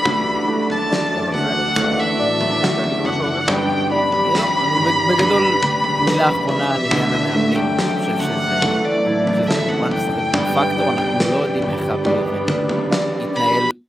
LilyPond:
<<
  \new Staff \with { instrumentName = "Violin" } { \time 4/4 \key g \major \tempo 4 = 70 b''8. a''8. fis''8. e''4~ e''16 fis''8 | g''8 b''2. e''8~ | e''8. g''8. fis''8. d''8. e''16 fis''16 g''8~ | g''2~ g''8 r4 b''8 | }
  \new Staff \with { instrumentName = "Ambient pad" } { \time 4/4 \key g \major << { d'''1~ | d'''1~ | d'''1~ | d'''1 | } \\ { <fis' e'' a''>1 | <g' d'' b''>1 | <fis e'' a''>1 | <g' d'' b''>1 | } >> }
  \new Staff \with { instrumentName = "Grand piano" } { \time 4/4 \key g \major d8 a8 d'4 a8 d'8 fis'4 | g8 d'8 g'4 d'8 g'8 b'4 | d8 a8 fis4 a8 e'8 a'4 | g8 d'8 b'4 d'8 b'8 d''4 | }
  \new Staff \with { instrumentName = "Steel-string acoustic guitar" } { \time 4/4 \key g \major <d e a d' fis'>8 <a d' fis'>4. <e a d' fis'>2 | <g, d g b d' g'>8 <g b d' g'>4. <g b d' g'>2 | <d e a d' fis'>8 <a d'>4. <e a d'>2 | <g, d g b d' g'>8 <g b d' g'>4. <g b d' g'>2 | }
  \new Staff \with { instrumentName = "Fingered electric bass" } { \clef bass \time 4/4 \key g \major d,4. d,4 a,,8 d,8 fis,,8 | g,,4. g,,4 d,4. | d,4. d,4 a,,8 d,8 fis,,8 | g,,4. g,,4 d,4. | }
  \new DrumStaff \with { instrumentName = "Drums" } \drummode { \time 4/4 <bd tomfh>8. tomfh16 sn8 tomfh8 <bd tomfh>8. tomfh16 sn16 tomfh16 tomfh8 | <bd tomfh>8. tomfh16 sn8 tomfh8 <bd tomfh>8 bd16 tomfh16 sn16 tomfh16 tomfh8 | <bd tomfh>8. tomfh16 sn8 tomfh8 <bd tomfh>8. tomfh16 sn16 tomfh16 tomfh8 | <bd tomfh>8. tomfh16 sn8 tomfh8 tomfh8 bd16 tomfh16 sn4 | }
>>